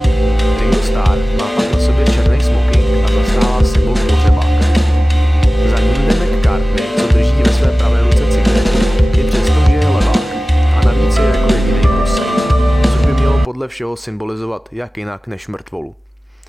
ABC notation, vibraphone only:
X:1
M:4/4
L:1/8
Q:"Swing 16ths" 1/4=89
K:Ador
V:1 name="Vibraphone"
[A,GBc]4 [B,Ad]4 | [A,GBc]4 [Dcf]4 | [A,GBc]4 [B,Ad]4 | [A,GBc]4 [Dcf]4 |
[A,GBc]4 [B,Ad]4 |]